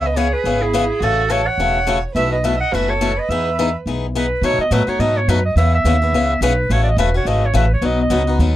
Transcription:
Already playing: C#2
0.05 B4 D#5
0.16 C#3 E3 B3 C#4 G#4 C#5
0.32 G#4 B4
0.44 G#1 C#3 E3 B3 C#4 G#4
0.60 E4 G#4
0.74 C#3 E3 B3 C#4 G#4
1.00 A1 C#3 E3 A3 C#4 F#4 A4
1.29 C#3 E3 A3 C#4 F#4 A4 C#5
1.46 C#5 F#5
1.58 E1 C#3 E3 A3 C#4 F#4
1.87 C#3 E3 A3 C#4 F#4
2.15 B1 B2 E3 A3 E4 F#4 B4 E5
2.31 B4 D#5
2.42 B2 E3 A3 E4 F#4 B4 E5
2.58 D#5 F#5
2.72 F#1 B2 E3 A3 E4 F#4 B4
2.88 A4 C#5
3.01 B2 E3 A3 E4 F#4
3.16 B4 D#5
3.29 E2 E3 B3 D#4 G#4 B4 E5
3.59 E3 B3 D#4 G#4
3.86 B1 E3 B3 D#4 G#4
4.15 E3 B3 D#4 G#4 B4
4.42 B2 F#3 A3 D#4 F#4 C#5
4.58 D#5, muted upright bass stroke
4.71 A2 B2 F#3 A3 D#4 F#4 B4
4.87 A3 D#4 F#4 C#5, muted upright bass stroke
4.99 G#2 B2 F#3 A3 D#4 F#4 D#5
5.17 C#5
5.28 F#2 B2 F#3 A3 D#4 F#4 B4
5.45 D#5
5.56 E2 C#3 E3 B3 C#4 G#4 E5
5.75 E5
5.84 D#2 C#3 E3 B3 C#4 G#4
6.02 B3 C#4 G#4
6.13 C#2 C#3 E3 B3 C#4 G#4
6.41 B1 C#3 E3 B3 C#4 G#4 B4
6.69 A1 C#3 E3 A3 C#4 F#4 C#5
6.84 D5
6.88 D#5
6.97 E1 C#3 E3 A3 C#4 F#4 B4
7.14 A3 C#4 F#4 C#5
7.25 G#1 C#3 E3 A3 C#4 F#4 D#5
7.46 C#5
7.54 A1 C#3 E3 A3 C#4 F#4 B4
7.73 C#5
7.82 B1 B2 F#3 B3 D#4 F#4
7.86 D#5
8.02 D#5
8.10 C#2 B2 F#3 B3 D#4 F#4
8.27 B3 D#4 F#4
8.39 D#2 B2 F#3 B3 D#4 F#4

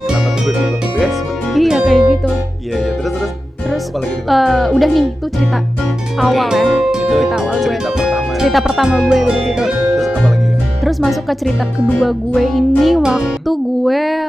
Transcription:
0.09 A#1 F3 A#3 C#4 F4 A#4 C#5
0.37 A#4 D#5
0.54 F3 A#3 C#4 F4 A#4
0.82 F4 C#5
0.97 F1 F3 A#3 C#4 F4 A#4
1.25 C#4 F4 A#4
1.41 F3 A#3 C#4 F4 A#4
1.69 F4 C5
1.84 F1 F3 C4 F4 G#4
2.27 F3 C4 F4 G#4
2.71 C2 F3 C4 F4 G#4
2.99 C4 F4 G#4
3.13 F3 C4 F4 G#4
3.17 F3
3.58 F1 F3 C4 F4 G#4
4.02 F3 C4 F4 G#4
4.46 C2 F3 C4 F4 G#4
4.73 C4 F4 G#4
4.88 F3 C4 F4 G#4
5.33 A#1 F3 A#3 C#4 F4 A#4
5.77 A#1 F3 A#3 C#4 F4 A#4
5.98 C4 A4
6.06 C#4 A#4
6.20 G#1 F3 A#3 C#4 F4 A#4
6.49 C#4 F4 A#4 C5
6.63 G1 F3 A#3 C#4 F4 A#4
6.94 F4 C5
7.07 F1 F3 C4 F4 G#4
7.37 C4 G#4
7.52 F3 C4 F4 G#4
7.80 D#4 C5
7.95 C2 F3 C4 F4 G#4 C5 G#5
8.23 C4 F4 G#4
8.39 F3 C4 F4 G#4 C5 G5
8.68 G#4 F5
8.83 F1 F3 C4 F4 G#4 C5 G#5
9.12 G4 D#5
9.26 F3 C4 F4 G#4 F5
9.56 F4 C5
9.71 G#1 F3 C4 F4 G#4
9.99 C4 F4 G#4
10.14 A#1 F3 C4 F4 G#4
10.58 C2 C3 G3 A#3 E4 G4
11.02 G#1 C3 G3 A#3 E4 G4
11.45 A#1 C3 G3 A#3 E4 G4
11.73 A#3 E4 G4
11.89 C2 C3 G3 A#3 E4 G4
12.32 C#2 C#3 G#3 C4 F4 G#4
12.75 C#3 G#3 C4 F4 G#4
13.04 C#4 A#4
13.19 G#1 C#3 G#3 C4 F4 G#4

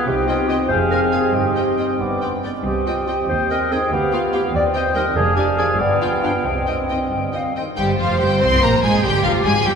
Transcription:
0.06 C2 C3 C4 D#4 G4 D#5 G5
0.28 C4 F4 D#5 G5
0.47 C4 G4 D#5 G5
0.68 F1 F2 G#4 C5 F5 G#5
0.90 C4 A#4 F5 G#5
1.12 C4 G#4 F5 G#5
1.34 G1 G2 D#4 G4 D#5 G5
1.56 C4 D#5 G5
1.77 C4 D#5 G5
1.99 G1 G2 B3 D4 D5
2.21 B3 C5 D5 G5
2.43 B3 D5 G5
2.65 C2 C4 G4 D#5 G5
2.86 C4 F4 D#5 G5
3.07 C4 D#4 G4 D#5 G5
3.29 D#2 C5
3.50 C4 A#4 D#5 G5
3.71 C4 D#4 G#4 D#5 G5
3.92 D2 B3 G4 F5
4.12 B3 F4 F5 G5
4.33 B3 F4 G4 F5 G5
4.54 D#2 C4 D5 D#5
4.74 C4 C5 D#5 G5
4.94 G3 C4 D#4 A#4 D#5 G5
5.15 F1 F2 D4 G#4 F5 G#5
5.36 D4 G4 D5 G#5
5.57 F3 D4 G#4 D5 G#5
5.79 G1 G2 B3 D5 G5
6.01 B3 F4 F5 G5
6.23 F3 B3 D4 F5 G5
6.45 C2 C3 C4 D#5
6.66 C4 D#5 G5
6.89 D#3 C4 D#5 G5
7.11 G1 G2 G5
7.33 C4 D#5 F5 G5
7.56 D#3 C4 D#5 G5
7.77 G1 G3 G4 C5 G5
7.99 F1 F3 F4 F5
8.19 G1 G3 G4 G5
8.41 C2 C4 C5 C6
8.62 A#1 A#3 A#4 A#5
8.84 G#1 G#3 G#4 G#5
9.04 G1 G3 G4 G5
9.23 F1 F3 F4 F5
9.44 G#1 G#3 G#4 G#5
9.65 G1 G3 G4 G5

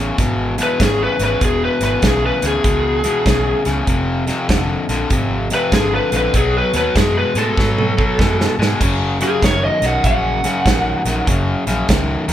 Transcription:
Already playing: A1 E2 C#3
0.18 G#1 E2 B2, kick, snare, closed hi-hat
0.58 E2 B2, snare, closed hi-hat
0.63 B4
0.80 G#1 E2 C#3 G#4, kick, snare, closed hi-hat
1.04 B4
1.19 G#1 E2 C#3, snare, closed hi-hat
1.24 B4
1.41 E1 E2 B2 G#4, kick, closed hi-hat
1.65 B4
1.81 G#1 E2 B2 B4, snare, closed hi-hat
2.02 B1 E2 C#3, kick, snare, closed hi-hat
2.06 G#4
2.26 B4
2.42 D2 E2 C#3, snare, closed hi-hat
2.47 G#4
2.64 C#2 E2 B2, kick, closed hi-hat
3.04 E2 B2, snare, closed hi-hat
3.26 B1 E2 C#3, kick, snare, closed hi-hat
3.65 C#2 E2 C#3, snare, closed hi-hat
3.87 F1 F2 C3, kick, closed hi-hat
4.27 F2 C3, snare, closed hi-hat
4.49 F1 F2 D3, kick, snare, closed hi-hat
4.88 A#1 F2 D3, snare, closed hi-hat
5.10 G#1 F2 C3, kick, closed hi-hat
5.50 F2 C3, snare, closed hi-hat
5.54 B4
5.72 G#1 F2 D3 G#4, kick, snare, closed hi-hat
5.95 B4
6.12 A#1 F2 D3, snare, closed hi-hat
6.17 B4
6.34 B1 B2 F#3 G#4, kick, closed hi-hat
6.58 B4
6.74 D#2 B2 F#3 B4, snare, closed hi-hat
6.96 F#2 B2 G#3 G#4, kick, snare, closed hi-hat
7.18 B4
7.35 A2 B2 G#3 A4, snare, closed hi-hat
7.57 G#2 B2 F#3, kick, snare
7.78 high tom
7.97 B2 F#3, kick
8.19 F#2 B2 G#3, kick, snare
8.41 snare
8.58 G#2 B2 G#3, snare
8.81 F#1 F#2 C#3, kick, closed hi-hat, crash
9.21 F#2 C#3 G#4, snare, closed hi-hat
9.42 F#1 F#2 D#3 C#5, kick, snare, closed hi-hat
9.65 D#5
9.82 B1 F#2 D#3, snare, closed hi-hat
9.86 F#5
10.04 A#1 F#2 C#3 F#5, kick, closed hi-hat
10.44 F#2 C#3, snare, closed hi-hat
10.66 A#1 F#2 D#3, kick, snare, closed hi-hat
11.05 A#1 F#2 D#3, snare, closed hi-hat
11.27 F#1 F#2 C#3, kick, closed hi-hat
11.67 A#1 F#2 C#3, snare, closed hi-hat
11.89 C#2 F#2 D#3, kick, snare, closed hi-hat
12.28 E2 F#2 D#3, closed hi-hat

